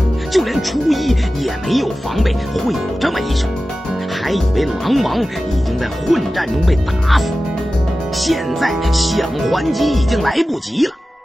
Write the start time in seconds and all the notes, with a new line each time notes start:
Already playing: A#4 C#5
0.00 D#2 A#2 A#3 C#4 F#4
0.12 A#4 C#5 F#5, pandeiro, shaker
0.25 D#4 A#4 C#5 F#5, pandeiro
0.38 A#4 C#5 F#5, pandeiro, tamborim, shaker
0.53 G#1 G#3 B3 D#4 F#4 G#4 A#4 B4 F#5, pandeiro, tamborim, shaker, surdo
0.68 muted cavaquinho stroke, pandeiro, tamborim, shaker, surdo
0.80 D#4 G#4 B4 F#5, pandeiro, shaker
0.93 D#2 B3 F#4 G#4 A#4 B4 F#5, pandeiro, tamborim, shaker, surdo
1.08 B1 D#3, pandeiro, shaker, surdo
1.22 B3 F#4 G#4 A#4 B4 F#5, pandeiro, tamborim, shaker
1.35 D#4 G#4 B4 F#5, pandeiro, shaker
1.48 G#4 B4 F#5, pandeiro, tamborim, shaker, surdo
1.63 C#2 C#3 B3 F4 A#4 B4 C#5 F5, pandeiro, shaker, surdo
1.78 B4 C#5 F5, pandeiro, shaker
1.90 muted cavaquinho stroke, pandeiro, tamborim, shaker
2.03 C#2 B3 F4 A#4 B4 C#5 F5, pandeiro, shaker, surdo
2.18 C#2 G#2, pandeiro, tamborim, shaker, surdo
2.33 B3 F4 A#4 B4 C#5 F5, pandeiro, shaker
2.45 F4 B4 C#5 F5, pandeiro, shaker
2.59 F2 B4 C#5 F5, pandeiro, tamborim, shaker
2.74 F#2 F#3 A#3 F4 G#4 A#4 C#5 F#5, pandeiro, tamborim, shaker, surdo
2.89 muted cavaquinho stroke, pandeiro, tamborim, shaker, surdo
3.01 F4 A#4 C#5 F#5, pandeiro
3.14 C#2 A#3 F4 G#4 A#4 C#5 F#5, pandeiro, tamborim, shaker, surdo
3.29 F#2 C#3, pandeiro, shaker, surdo
3.44 A#3 F4 G#4 A#4 C#5 F#5, pandeiro, tamborim, shaker
3.56 F4 A#4 C#5 F#5, pandeiro, shaker
3.69 A#4 C#5 F#5, pandeiro, tamborim, shaker, surdo
3.85 F#2 F#3 A#3 F4 G#4 A#4 C#5 F#5, pandeiro, shaker, surdo
3.99 A#4 C#5 F#5, pandeiro, shaker
4.11 muted cavaquinho stroke, pandeiro, tamborim, shaker
4.25 F#2 A#3 F4 G#4 A#4 C#5 F#5, pandeiro, shaker, surdo
4.40 F#2 C#3, pandeiro, tamborim, shaker, surdo
4.55 A#4 C#5 F#5, pandeiro, shaker
4.67 A#3 F4 G#4 A#4 C#5 F#5, pandeiro, surdo
4.80 C#2 A#4 C#5 F#5, pandeiro, tamborim, shaker
4.96 B1 B2 A3 D#4 F#4 A4 B4 D#5, pandeiro, tamborim, shaker, surdo
5.10 muted cavaquinho stroke, pandeiro, tamborim, shaker, surdo
5.22 D#4 A4 B4 D#5, pandeiro, shaker
5.35 F#2 A3 D#4 F#4 A4 B4 D#5, pandeiro, tamborim, shaker, surdo
5.51 B1 F#2, pandeiro, shaker, surdo
5.66 A3 D#4 F#4 A4 B4 D#5, pandeiro, tamborim, shaker
5.78 D#4 A4 B4 D#5, pandeiro
5.92 A4 B4 D#5, pandeiro, tamborim, shaker, surdo
6.07 B1 B2 A3 D#4 F#4 A4 B4 D#5, pandeiro, tamborim, shaker, surdo
6.16 tamborim
6.21 A4 B4 D#5, pandeiro, shaker
6.26 tamborim
6.34 muted cavaquinho stroke, pandeiro, shaker
6.47 B1 A3 D#4 F#4 A4 B4 D#5, pandeiro, shaker, surdo
6.53 surdo
6.62 B1 F#2, pandeiro, shaker, surdo
6.72 surdo
6.77 A4 B4 D#5, pandeiro, shaker
6.89 A3 D#4 F#4 A4 B4 D#5, pandeiro, shaker, surdo
6.99 D#5, pandeiro, shaker, surdo
7.03 A4 B4
7.08 surdo
7.17 E2 E3 G#3 B3 D#4 E4 G#4 B4 D#5, pandeiro, tamborim, shaker, surdo
7.32 muted cavaquinho stroke, pandeiro, tamborim, shaker, surdo
7.44 E4 G#4 B4 D#5, pandeiro, shaker
7.57 B1 B3 D#4 G#4 B4 D#5, pandeiro, tamborim, shaker, surdo
7.72 E2 B2 F#3, pandeiro, shaker, surdo
7.87 B3 D#4 G#4 B4 D#5, pandeiro, tamborim, shaker
7.99 E4 G#4 B4 D#5, pandeiro, shaker
8.12 G#4 B4 D#5, pandeiro, tamborim, shaker, surdo
8.27 E2 E3 B3 D#4 E4 G#4 B4 D#5, pandeiro, shaker, surdo
8.42 G#4 B4 D#5, pandeiro, shaker
8.54 muted cavaquinho stroke, pandeiro, tamborim, shaker
8.67 E2 B3 D#4 G#4 B4 D#5, pandeiro, shaker, surdo
8.83 E2 B2, pandeiro, tamborim, shaker, surdo
8.98 G#4 B4 D#5, pandeiro, shaker
9.10 B3 D#4 E4 G#4 B4 D#5, pandeiro, shaker
9.23 D#2 G#4 B4 D#5, pandeiro, tamborim, shaker
9.32 F#3
9.39 C#2 C#3 E3 B3 E4 G#4 B4 C#5 E5, pandeiro, tamborim, shaker, surdo
9.53 muted cavaquinho stroke, pandeiro, tamborim, shaker, surdo
9.65 E4 B4 C#5 E5, pandeiro
9.78 G#1 B3 E4 G#4 B4 C#5 E5, pandeiro, tamborim, shaker, surdo
9.94 E2 G#2 G#3, pandeiro, shaker, surdo
10.08 B3 E4 G#4 B4 C#5 E5, pandeiro, tamborim, shaker
10.20 E4 B4 C#5 E5, pandeiro, shaker